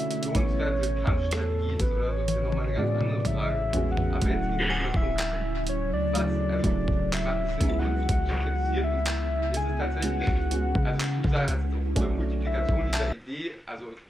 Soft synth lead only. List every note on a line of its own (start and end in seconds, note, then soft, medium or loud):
0.00 0.38 E5 loud
0.36 1.34 C#5 loud
1.33 1.83 A4 medium
1.81 2.07 B4 medium
2.05 2.77 C#5 medium
2.78 3.28 D5 medium
3.27 3.93 E5 medium
3.91 4.95 F#5 loud
4.96 5.64 E5 medium
5.69 5.91 C#5 medium
5.93 6.61 D5 medium
6.66 7.10 D5 medium
7.14 7.80 E5 loud
7.79 8.85 F#5 loud
8.84 9.58 E5 loud
9.57 9.82 G#5 loud
9.81 11.49 F#5 loud
12.47 13.13 E5 loud